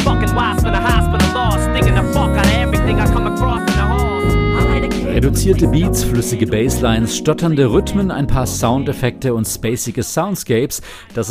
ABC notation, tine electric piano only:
X:1
M:4/4
L:1/16
Q:"Swing 16ths" 1/4=86
K:G#dor
V:1 name="Tine electric piano"
[F,A,B,D]4- [F,A,B,D] z4 z [F,A,B,D]2 [=E,^E,G,B,D]3 z | [E,G,A,C]4- [E,G,A,C] z3 [F,A,B,D]2 [F,A,B,F]4 z2 | [F,A,B,D] [F,A,B,F]3 z2 [F,A,B,D]4- [F,A,B,D] z [E,G,B,D]3 z | [E,G,A,C] [E,G,A,B,C]3 z2 [E,G,A,C]4 [CA] G [A,F] [G,E] [F,D] [E,C] |]